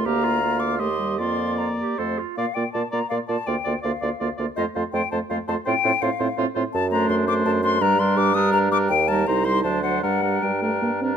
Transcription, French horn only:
\new Staff \with { instrumentName = "French horn" } { \time 3/4 \key bes \major \tempo 4 = 164 bes4 bes4 a8 g8 | bes2 a8 r8 | bes8 bes8 bes8 bes8 bes8 bes8 | bes8 bes8 bes8 bes8 bes8 bes8 |
a8 a8 a8 a8 a8 a8 | c'8 c'8 c'8 c'8 c'8 c'8 | \key g \minor r8 a4 a4 a8 | g8 g4 g4 g8 |
r8 g8 g8 g8 fis8 fis8 | g8 g8 g8 a8 bes8 c'8 | }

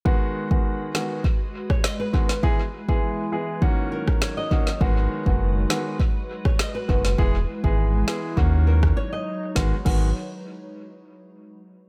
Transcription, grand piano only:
\new Staff \with { instrumentName = "Grand piano" } { \time 4/4 \key gis \minor \tempo 4 = 101 <dis gis b fis'>8. <dis gis b fis'>8. <dis gis b fis'>8 r4. <dis gis b fis'>16 r16 | <e gis b gis'>16 r8 <e gis b gis'>8. <e gis b gis'>8 <dis ais cis' fis'>4. <dis ais cis' fis'>16 r16 | <dis gis b fis'>8. <dis gis b fis'>8. <dis gis b fis'>8 r4. <dis gis b fis'>16 r16 | <e gis b gis'>16 r8 <e gis b gis'>8. <e gis b gis'>8 <dis ais cis' fis'>4 r4 |
<dis gis b fis'>16 r16 <dis gis b fis'>8 r2. | }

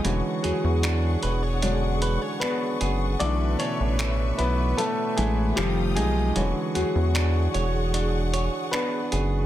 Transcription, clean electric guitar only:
\new Staff \with { instrumentName = "Clean electric guitar" } { \time 4/4 \key e \mixolydian \tempo 4 = 76 e8 gis'8 d'8 b'16 cis''16 d'8 b'16 cis''16 d'8 gis'8 | b,8 d'8 a8 e'8 a8 e'8 f8 ees'8 | e8 gis'8 d'8 cis''8 d'8 cis''8 d'8 gis'8 | }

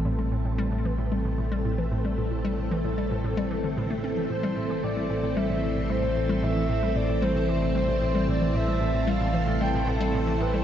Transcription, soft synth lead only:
\new Staff \with { instrumentName = "Soft synth lead" } { \time 4/4 \key a \minor \tempo 4 = 113 r1 | r1 | c''4 d''4 e''4 c''4 | e''4 d''8 c''4 c''4 d''8 |
e''4 f''4 g''8 a'4 b'16 c''16 | }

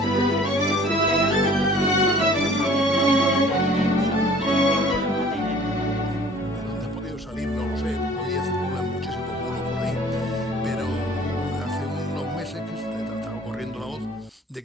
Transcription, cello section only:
\new Staff \with { instrumentName = "Cello section" } { \time 6/8 \key d \major \tempo 4. = 68 b8. cis'16 d'8 e'8. a'16 g'8 | fis'8. e'16 d'8 cis'4. | fis8. g16 a8 cis'8. b16 g8 | fis4. r4. |
d,4. fis,4. | e,2. | fis,4. g,4. | a,2~ a,8 r8 | }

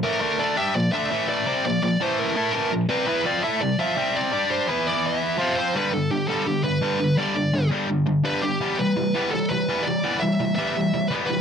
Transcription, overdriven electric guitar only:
\new Staff \with { instrumentName = "Overdriven electric guitar" } { \clef bass \time 4/4 \key g \major \tempo 4 = 168 <a, e a>8 <d a d'>8 <d a d'>8 <g d' g'>8 <bes, f>8 <d a d'>8 <a, e a>4 | <c g c'>8 <bes, f>8 <bes, f>8 <a, e a>4 <a e' a'>8 <a, e a>8 <bes, f>8 | <c g c'>8 <e b e'>8 <f c' f'>8 <a e' a'>8 <c g>8 <f c' f'>8 <c g c'>4 | <g d' g'>4 <e b e'>2 <f c' f'>4 |
<g, d g>8 <g, d>8 <g, d>8 <g, d g>8 <g, d>8 <g, d>8 <g, d g>8 <g, d>8 | <g, d g>8 <g, d>8 <g, d>8 <g, d g>8 <g, d>8 <g, d>8 <g, d g>8 <g, d>8 | <e g b>8 <e g>8 <e g>8 <e g b>8 <e g>8 <e g>8 <e g b>8 <e g>8 | <e g b>8 <e g>8 <e g>8 <e g b>8 <e g>8 <e g>8 <e g b>8 <e g>8 | }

